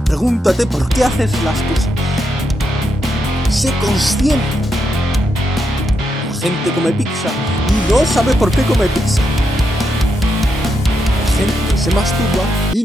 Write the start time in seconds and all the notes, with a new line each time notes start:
0.06 B1, kick, closed hi-hat
0.27 F2, closed hi-hat
0.48 B1, snare, closed hi-hat
0.70 snare
0.80 floor tom
0.91 C#1 C#2 G#2 C#3, kick, closed hi-hat
1.13 C#1 C#2 G#2, closed hi-hat
1.33 D1 D2 A2 D3, snare, closed hi-hat
1.55 F1 F2 C3 F3, closed hi-hat
1.76 C#1 C#2 G#2, kick, closed hi-hat
1.96 F#1 F#2 C#3 F#3, closed hi-hat
2.18 C#1 C#2 G#2 C#3, snare, closed hi-hat
2.39 C#1 C#2 G#2, closed hi-hat
2.50 kick
2.60 C#1 C#2 G#2 C#3, kick, closed hi-hat
2.81 C#1 C#2 G#2, closed hi-hat
3.02 D1 D2 A2 D3, snare, closed hi-hat
3.24 F1 F2 C3 F3, closed hi-hat
3.45 C#1 C#2 G#2, kick, closed hi-hat
3.66 F#1 F#2 C#3 F#3, closed hi-hat
3.86 C#1 C#2 G#2 C#3, snare, closed hi-hat
4.08 C#1 C#2 G#2, closed hi-hat
4.19 kick
4.30 C#1 C#2 G#2 C#3, kick, closed hi-hat
4.51 C#1 C#2 G#2, closed hi-hat
4.62 snare
4.72 D1 D2 A2 D3, snare, closed hi-hat
4.93 F1 F2 C3 F3, closed hi-hat
5.14 C#1 C#2 G#2, kick, closed hi-hat
5.36 F#1 F#2 C#3 F#3, closed hi-hat
5.57 C#1 C#2 G#2 C#3, snare, closed hi-hat
5.78 C#1 C#2 G#2, closed hi-hat
5.89 kick
5.99 C#2 G#2 C#3
6.21 C#2 G#2
6.42 D2 A2 D3
6.64 F2 C3 F3
6.85 C#2 G#2
7.07 F#2 C#3 F#3
7.27 D2 A2 D3, snare
7.37 high tom
7.47 mid tom
7.58 floor tom
7.68 C#1 C#2 G#2 C#3 C#4 G#4 C#5 F5, kick, crash
7.90 D1 D2 A2 D3 A3 D4 D5, kick, open hi-hat
8.10 snare, open hi-hat
8.32 C#1 C#2 G#2 C#3 G#3 C#4 F4, kick, open hi-hat
8.53 A1 A2 E3 A3, kick, open hi-hat
8.74 C#1 C#2 G#2 C#3, kick, open hi-hat
8.96 C#1 C#2 G#2, snare, open hi-hat
9.17 D1 D2 A2 D3, kick, snare, open hi-hat
9.38 C#1 C#2 G#2 C#3, kick, open hi-hat
9.59 D1 D2 A2 D3 A3 D4 D5, kick, open hi-hat
9.80 snare, open hi-hat
10.01 C#1 C#2 G#2 C#3 G#3 C#4 F4, kick, open hi-hat
10.22 A1 A2 E3 A3, kick, open hi-hat
10.43 C#1 C#2 G#2 C#3, kick, snare, open hi-hat
10.64 C#1 C#2 G#2, snare, open hi-hat
10.85 D1 D2 A2 D3, kick
11.06 C#1 C#2 G#2 C#3, kick, open hi-hat
11.27 D1 D2 A2 D3 A3 D4 D5, kick, open hi-hat
11.48 snare, open hi-hat
11.70 C#1 C#2 G#2 C#3 G#3 C#4 F4, kick, open hi-hat
11.91 F1 F2 C3 F3 C4 F5, kick, open hi-hat
12.13 snare, open hi-hat
12.33 G#1 G#2 D#3 G#3 D#4 G#4 G#5, snare, open hi-hat
12.55 open hi-hat